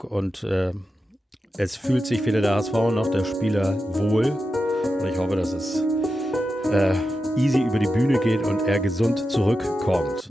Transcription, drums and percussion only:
0, 0, Header, 1, 2, 480
1, 0, Start_track
1, 0, Key_signature, -6, "minor"
1, 0, Tempo, 600000
1, 1234, Time_signature, 4, 2, 24, 8
1, 8163, End_track
2, 0, Start_track
2, 0, Title_t, "Drums"
2, 1230, Note_on_c, 9, 82, 31
2, 1310, Note_off_c, 9, 82, 0
2, 1351, Note_on_c, 9, 82, 17
2, 1431, Note_off_c, 9, 82, 0
2, 1472, Note_on_c, 9, 82, 54
2, 1552, Note_off_c, 9, 82, 0
2, 1592, Note_on_c, 9, 82, 26
2, 1672, Note_off_c, 9, 82, 0
2, 1711, Note_on_c, 9, 82, 33
2, 1791, Note_off_c, 9, 82, 0
2, 1832, Note_on_c, 9, 82, 15
2, 1912, Note_off_c, 9, 82, 0
2, 1951, Note_on_c, 9, 82, 61
2, 2031, Note_off_c, 9, 82, 0
2, 2070, Note_on_c, 9, 82, 24
2, 2150, Note_off_c, 9, 82, 0
2, 2191, Note_on_c, 9, 82, 34
2, 2271, Note_off_c, 9, 82, 0
2, 2311, Note_on_c, 9, 82, 15
2, 2391, Note_off_c, 9, 82, 0
2, 2431, Note_on_c, 9, 82, 57
2, 2511, Note_off_c, 9, 82, 0
2, 2551, Note_on_c, 9, 82, 24
2, 2631, Note_off_c, 9, 82, 0
2, 2672, Note_on_c, 9, 82, 33
2, 2752, Note_off_c, 9, 82, 0
2, 2792, Note_on_c, 9, 82, 17
2, 2872, Note_off_c, 9, 82, 0
2, 2912, Note_on_c, 9, 82, 55
2, 2992, Note_off_c, 9, 82, 0
2, 3032, Note_on_c, 9, 82, 25
2, 3112, Note_off_c, 9, 82, 0
2, 3154, Note_on_c, 9, 82, 31
2, 3234, Note_off_c, 9, 82, 0
2, 3273, Note_on_c, 9, 82, 17
2, 3353, Note_off_c, 9, 82, 0
2, 3391, Note_on_c, 9, 82, 62
2, 3471, Note_off_c, 9, 82, 0
2, 3514, Note_on_c, 9, 82, 26
2, 3594, Note_off_c, 9, 82, 0
2, 3632, Note_on_c, 9, 82, 36
2, 3712, Note_off_c, 9, 82, 0
2, 3754, Note_on_c, 9, 82, 16
2, 3834, Note_off_c, 9, 82, 0
2, 3874, Note_on_c, 9, 82, 62
2, 3954, Note_off_c, 9, 82, 0
2, 3995, Note_on_c, 9, 82, 27
2, 4075, Note_off_c, 9, 82, 0
2, 4116, Note_on_c, 9, 82, 34
2, 4196, Note_off_c, 9, 82, 0
2, 4234, Note_on_c, 9, 82, 16
2, 4314, Note_off_c, 9, 82, 0
2, 4354, Note_on_c, 9, 82, 59
2, 4434, Note_off_c, 9, 82, 0
2, 4476, Note_on_c, 9, 82, 24
2, 4556, Note_off_c, 9, 82, 0
2, 4595, Note_on_c, 9, 82, 34
2, 4675, Note_off_c, 9, 82, 0
2, 4716, Note_on_c, 9, 82, 17
2, 4796, Note_off_c, 9, 82, 0
2, 4835, Note_on_c, 9, 82, 60
2, 4915, Note_off_c, 9, 82, 0
2, 4955, Note_on_c, 9, 82, 26
2, 5035, Note_off_c, 9, 82, 0
2, 5076, Note_on_c, 9, 82, 33
2, 5156, Note_off_c, 9, 82, 0
2, 5194, Note_on_c, 9, 82, 19
2, 5274, Note_off_c, 9, 82, 0
2, 5314, Note_on_c, 9, 82, 66
2, 5394, Note_off_c, 9, 82, 0
2, 5432, Note_on_c, 9, 82, 28
2, 5512, Note_off_c, 9, 82, 0
2, 5555, Note_on_c, 9, 82, 33
2, 5635, Note_off_c, 9, 82, 0
2, 5674, Note_on_c, 9, 82, 19
2, 5754, Note_off_c, 9, 82, 0
2, 5793, Note_on_c, 9, 82, 61
2, 5873, Note_off_c, 9, 82, 0
2, 5914, Note_on_c, 9, 82, 29
2, 5994, Note_off_c, 9, 82, 0
2, 6034, Note_on_c, 9, 82, 39
2, 6114, Note_off_c, 9, 82, 0
2, 6155, Note_on_c, 9, 82, 16
2, 6235, Note_off_c, 9, 82, 0
2, 6275, Note_on_c, 9, 82, 65
2, 6355, Note_off_c, 9, 82, 0
2, 6394, Note_on_c, 9, 82, 28
2, 6474, Note_off_c, 9, 82, 0
2, 6515, Note_on_c, 9, 82, 35
2, 6595, Note_off_c, 9, 82, 0
2, 6633, Note_on_c, 9, 82, 19
2, 6713, Note_off_c, 9, 82, 0
2, 6754, Note_on_c, 9, 82, 62
2, 6834, Note_off_c, 9, 82, 0
2, 6873, Note_on_c, 9, 82, 29
2, 6953, Note_off_c, 9, 82, 0
2, 6993, Note_on_c, 9, 82, 33
2, 7073, Note_off_c, 9, 82, 0
2, 7112, Note_on_c, 9, 82, 19
2, 7192, Note_off_c, 9, 82, 0
2, 7230, Note_on_c, 9, 82, 66
2, 7310, Note_off_c, 9, 82, 0
2, 7352, Note_on_c, 9, 82, 28
2, 7432, Note_off_c, 9, 82, 0
2, 7472, Note_on_c, 9, 82, 35
2, 7552, Note_off_c, 9, 82, 0
2, 7593, Note_on_c, 9, 82, 17
2, 7673, Note_off_c, 9, 82, 0
2, 7712, Note_on_c, 9, 82, 67
2, 7792, Note_off_c, 9, 82, 0
2, 7832, Note_on_c, 9, 82, 28
2, 7912, Note_off_c, 9, 82, 0
2, 7953, Note_on_c, 9, 82, 38
2, 8033, Note_off_c, 9, 82, 0
2, 8073, Note_on_c, 9, 82, 18
2, 8153, Note_off_c, 9, 82, 0
2, 8163, End_track
0, 0, End_of_file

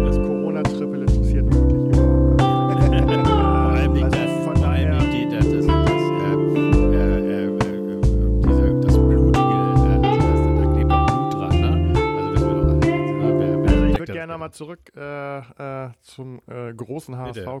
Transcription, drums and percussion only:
0, 0, Header, 1, 2, 480
1, 0, Start_track
1, 0, Tempo, 869565
1, 1791, Time_signature, 4, 2, 24, 8
1, 7706, End_track
2, 0, Start_track
2, 0, Title_t, "Cajon"
2, 111, Note_on_c, 9, 38, 22
2, 166, Note_off_c, 9, 38, 0
2, 358, Note_on_c, 9, 38, 121
2, 362, Note_off_c, 9, 38, 0
2, 362, Note_on_c, 9, 38, 89
2, 418, Note_off_c, 9, 38, 0
2, 594, Note_on_c, 9, 36, 85
2, 649, Note_off_c, 9, 36, 0
2, 837, Note_on_c, 9, 36, 72
2, 892, Note_off_c, 9, 36, 0
2, 1066, Note_on_c, 9, 36, 95
2, 1121, Note_off_c, 9, 36, 0
2, 1319, Note_on_c, 9, 38, 93
2, 1323, Note_off_c, 9, 38, 0
2, 1323, Note_on_c, 9, 38, 86
2, 1378, Note_off_c, 9, 38, 0
2, 1550, Note_on_c, 9, 36, 77
2, 1605, Note_off_c, 9, 36, 0
2, 1793, Note_on_c, 9, 36, 100
2, 1848, Note_off_c, 9, 36, 0
2, 2033, Note_on_c, 9, 38, 22
2, 2088, Note_off_c, 9, 38, 0
2, 2279, Note_on_c, 9, 38, 107
2, 2283, Note_off_c, 9, 38, 0
2, 2283, Note_on_c, 9, 38, 83
2, 2338, Note_off_c, 9, 38, 0
2, 2514, Note_on_c, 9, 36, 81
2, 2569, Note_off_c, 9, 36, 0
2, 2757, Note_on_c, 9, 36, 75
2, 2812, Note_off_c, 9, 36, 0
2, 2986, Note_on_c, 9, 36, 93
2, 3041, Note_off_c, 9, 36, 0
2, 3238, Note_on_c, 9, 38, 99
2, 3242, Note_off_c, 9, 38, 0
2, 3242, Note_on_c, 9, 38, 88
2, 3297, Note_off_c, 9, 38, 0
2, 3472, Note_on_c, 9, 38, 25
2, 3527, Note_off_c, 9, 38, 0
2, 3712, Note_on_c, 9, 36, 101
2, 3767, Note_off_c, 9, 36, 0
2, 3951, Note_on_c, 9, 38, 23
2, 4006, Note_off_c, 9, 38, 0
2, 4198, Note_on_c, 9, 38, 112
2, 4202, Note_off_c, 9, 38, 0
2, 4202, Note_on_c, 9, 38, 91
2, 4257, Note_off_c, 9, 38, 0
2, 4432, Note_on_c, 9, 36, 83
2, 4488, Note_off_c, 9, 36, 0
2, 4663, Note_on_c, 9, 38, 42
2, 4718, Note_off_c, 9, 38, 0
2, 4904, Note_on_c, 9, 36, 94
2, 4959, Note_off_c, 9, 36, 0
2, 5157, Note_on_c, 9, 38, 100
2, 5161, Note_off_c, 9, 38, 0
2, 5161, Note_on_c, 9, 38, 88
2, 5216, Note_off_c, 9, 38, 0
2, 5387, Note_on_c, 9, 36, 76
2, 5442, Note_off_c, 9, 36, 0
2, 5630, Note_on_c, 9, 36, 91
2, 5685, Note_off_c, 9, 36, 0
2, 5868, Note_on_c, 9, 38, 21
2, 5923, Note_off_c, 9, 38, 0
2, 6116, Note_on_c, 9, 38, 115
2, 6120, Note_off_c, 9, 38, 0
2, 6120, Note_on_c, 9, 38, 86
2, 6175, Note_off_c, 9, 38, 0
2, 6351, Note_on_c, 9, 36, 79
2, 6407, Note_off_c, 9, 36, 0
2, 6595, Note_on_c, 9, 36, 81
2, 6650, Note_off_c, 9, 36, 0
2, 6824, Note_on_c, 9, 36, 93
2, 6879, Note_off_c, 9, 36, 0
2, 7078, Note_on_c, 9, 38, 101
2, 7082, Note_off_c, 9, 38, 0
2, 7082, Note_on_c, 9, 38, 91
2, 7137, Note_off_c, 9, 38, 0
2, 7311, Note_on_c, 9, 38, 26
2, 7367, Note_off_c, 9, 38, 0
2, 7551, Note_on_c, 9, 36, 94
2, 7606, Note_off_c, 9, 36, 0
2, 7706, End_track
0, 0, End_of_file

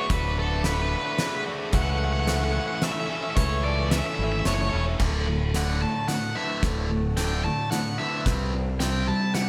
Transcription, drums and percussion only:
0, 0, Header, 1, 2, 480
1, 0, Start_track
1, 0, Tempo, 543971
1, 93, Time_signature, 3, 2, 24, 8
1, 8372, End_track
2, 0, Start_track
2, 0, Title_t, "Drums"
2, 88, Note_on_c, 9, 36, 91
2, 88, Note_on_c, 9, 42, 59
2, 176, Note_off_c, 9, 36, 0
2, 176, Note_off_c, 9, 42, 0
2, 566, Note_on_c, 9, 38, 74
2, 566, Note_on_c, 9, 42, 55
2, 654, Note_off_c, 9, 38, 0
2, 654, Note_off_c, 9, 42, 0
2, 1045, Note_on_c, 9, 38, 77
2, 1045, Note_on_c, 9, 42, 53
2, 1134, Note_off_c, 9, 38, 0
2, 1134, Note_off_c, 9, 42, 0
2, 1524, Note_on_c, 9, 42, 60
2, 1528, Note_on_c, 9, 36, 97
2, 1612, Note_off_c, 9, 42, 0
2, 1616, Note_off_c, 9, 36, 0
2, 2006, Note_on_c, 9, 38, 68
2, 2006, Note_on_c, 9, 42, 58
2, 2095, Note_off_c, 9, 38, 0
2, 2095, Note_off_c, 9, 42, 0
2, 2487, Note_on_c, 9, 38, 72
2, 2487, Note_on_c, 9, 42, 51
2, 2575, Note_off_c, 9, 38, 0
2, 2575, Note_off_c, 9, 42, 0
2, 2971, Note_on_c, 9, 36, 99
2, 2971, Note_on_c, 9, 42, 64
2, 3059, Note_off_c, 9, 36, 0
2, 3059, Note_off_c, 9, 42, 0
2, 3453, Note_on_c, 9, 38, 83
2, 3453, Note_on_c, 9, 42, 63
2, 3542, Note_off_c, 9, 38, 0
2, 3542, Note_off_c, 9, 42, 0
2, 3930, Note_on_c, 9, 38, 72
2, 3930, Note_on_c, 9, 42, 57
2, 4018, Note_off_c, 9, 38, 0
2, 4018, Note_off_c, 9, 42, 0
2, 4407, Note_on_c, 9, 38, 38
2, 4407, Note_on_c, 9, 49, 95
2, 4410, Note_on_c, 9, 36, 86
2, 4495, Note_off_c, 9, 38, 0
2, 4495, Note_off_c, 9, 49, 0
2, 4498, Note_off_c, 9, 36, 0
2, 4892, Note_on_c, 9, 38, 44
2, 4892, Note_on_c, 9, 42, 59
2, 4980, Note_off_c, 9, 38, 0
2, 4980, Note_off_c, 9, 42, 0
2, 5369, Note_on_c, 9, 38, 40
2, 5369, Note_on_c, 9, 42, 53
2, 5457, Note_off_c, 9, 38, 0
2, 5457, Note_off_c, 9, 42, 0
2, 5848, Note_on_c, 9, 38, 47
2, 5848, Note_on_c, 9, 42, 54
2, 5849, Note_on_c, 9, 36, 92
2, 5937, Note_off_c, 9, 36, 0
2, 5937, Note_off_c, 9, 38, 0
2, 5937, Note_off_c, 9, 42, 0
2, 6327, Note_on_c, 9, 38, 48
2, 6327, Note_on_c, 9, 42, 68
2, 6415, Note_off_c, 9, 38, 0
2, 6415, Note_off_c, 9, 42, 0
2, 6811, Note_on_c, 9, 38, 54
2, 6811, Note_on_c, 9, 42, 57
2, 6899, Note_off_c, 9, 38, 0
2, 6899, Note_off_c, 9, 42, 0
2, 7288, Note_on_c, 9, 36, 96
2, 7290, Note_on_c, 9, 38, 63
2, 7290, Note_on_c, 9, 42, 62
2, 7377, Note_off_c, 9, 36, 0
2, 7379, Note_off_c, 9, 38, 0
2, 7379, Note_off_c, 9, 42, 0
2, 7767, Note_on_c, 9, 38, 60
2, 7767, Note_on_c, 9, 42, 71
2, 7855, Note_off_c, 9, 38, 0
2, 7855, Note_off_c, 9, 42, 0
2, 8246, Note_on_c, 9, 38, 57
2, 8246, Note_on_c, 9, 42, 57
2, 8334, Note_off_c, 9, 38, 0
2, 8334, Note_off_c, 9, 42, 0
2, 8372, End_track
0, 0, End_of_file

